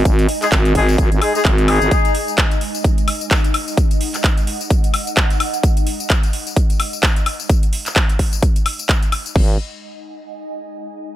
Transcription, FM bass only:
0.05 G#1
0.52 G#1
0.75 G#1
0.98 G#1
1.12 G#1
1.45 G#1
1.82 G#1
9.36 G#1

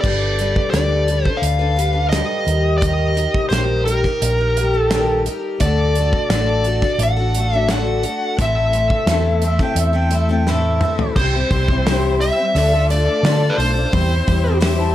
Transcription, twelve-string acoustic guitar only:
0.03 G3 D4 A4 B4
0.40 G3 D4 A4 B4
0.72 G3 D4 A4 B4
1.08 G3 D4 A4 B4
1.25 A4 B4
1.30 D4
1.59 D4 A4 B4
1.76 G3 D4 A4 B4
1.93 D4 A4 B4
2.11 G3 A4 B4
2.45 G3 D#4 G4 A#4
2.81 D#3 G3 D#4 G4 A#4
3.15 G3 D#4 G4 A#4
3.50 D#3 G3 D#4 G4 A#4
3.85 G3 D#4 G4 A#4
4.03 D#4 G4 A#4
4.38 D#4 G4 A#4
4.58 G3 D#4 G4 A#4
4.74 D#4 G4 A#4
4.92 D#3 G3 D#4 G4 A#4
5.26 G3 D#4 G4 A#4
5.61 D3 A3 D4 F#4 A4
5.96 A3 D4 F#4 A4
6.32 D3 A3 D4 F#4 A4
6.64 A3 D4 F#4 A4
6.82 D4 F#4 A4
7.17 D4 F#4 A4
7.37 A3 D4 F#4 A4
7.53 D4 F#4 A4
7.71 D3 A3 D4 F#4 A4
8.03 A3 D4 F#4 A4
8.38 A2 E3 A3 C4 E4 A4
8.73 A3 C4 E4 A4
9.08 A2 E3 A3 C4 E4 A4
9.43 A3 C4 E4 A4
9.60 A3 C4 E4 A4
9.93 A3 C4 E4 A4
10.11 A3 C4 E4 A4
10.29 C4 E4 A4
10.33 A3
10.47 A2 E3 A3 C4 E4 A4
10.82 A3 C4 E4 A4
11.17 C3 E3 G3 C4 E4 C5
11.33 G3 C4 E4 C5
11.51 G3 C4 E4 C5
11.69 C4 E4 C5
11.73 G3
11.86 C3 E3 G3 C4 E4 C5
12.21 G3 C4 E4 C5
12.38 C4 E4 C5
12.42 G3
12.55 D3 A3 D4 F4 A4
12.73 D4 F4 A4
12.89 A3 D4 F4 A4
13.24 D3 A3 D4 F4 A4
13.58 A3 D4 F4 A4
13.74 D4 F4 A4
13.92 E3 G3 C4 E4 C5
14.10 C4 E4 C5
14.27 G3 C4 E4
14.31 C5
14.46 C4 E4 C5
14.61 E3 G3 C4 E4 C5

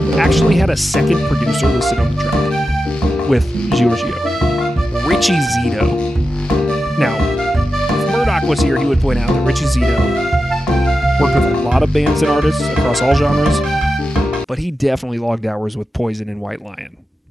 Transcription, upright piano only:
0.08 A#3 D4 G4
0.24 A#3 D4 G4
0.94 A#3 D4 G4
1.46 A#3 D4 A4
1.63 A#3 D4 G4
2.33 A#3 D4 G4
2.85 A#3 D4 G4
3.03 A#3 D4 G4
3.72 A#3 D4 F4
4.23 A#3 D4 E4
4.41 A#3 D4 F4
5.11 A#3 D4 F4
5.63 A#3 D4 F4
5.80 A#3 D4 F4
6.50 A#3 D4 G4
7.02 A#3 D4 G4
7.20 A#3 D4 G4
7.90 A#3 D4 G4
8.42 A#3 D4 F4
8.59 A#3 D4 E4
9.28 C4 F4 A4
9.81 C4 F4 G4
9.99 C4 F4 G4
10.68 C4 F4 A4
11.20 C4 F4 G4
11.37 C4 F4 G4
12.06 D4 G4 A#4
12.59 D4 G4 A#4
12.77 D4 G4 A#4
13.46 D4 G4 C5
13.98 D4 G4 A4
14.16 D4 G4 A#4

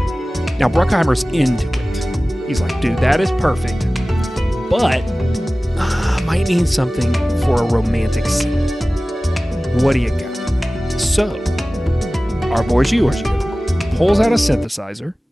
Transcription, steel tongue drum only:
0.07 F#4
0.19 A4
0.47 E5
0.75 G4
1.03 F#4
1.31 E4
1.58 A4
1.86 G4
2.14 E4
2.29 F#4
2.41 A4
2.69 E5
2.84 B4
2.97 F#4
3.25 F#4
3.53 E4
3.80 A4
4.08 F#4
4.36 E4
4.51 F#4
4.64 A4
4.92 E5
5.07 B4
5.19 G4
5.47 F#4
5.75 E4
6.03 A4
6.30 G4
6.58 E4
6.73 F#4
6.86 A4
7.14 E5
7.29 B4
7.42 F#4
7.69 F#4
7.97 E4
8.25 A4
8.53 F#4
8.80 E4
8.96 F#4
9.08 A4
9.36 E5
9.51 B4
9.64 G4
9.92 F#4
10.19 B3
10.47 E4
10.62 E5
10.75 F#4
10.90 E4
11.03 E4
11.18 F#4
11.30 A4
11.58 E5
11.73 B4
11.86 F#4
12.01 A4
12.14 F#4
12.41 E4
12.69 A4
12.97 F#4
13.25 E4
13.40 F#4
13.53 A4
13.80 E5
13.95 B4
14.08 G4
14.23 A4
14.36 F#4

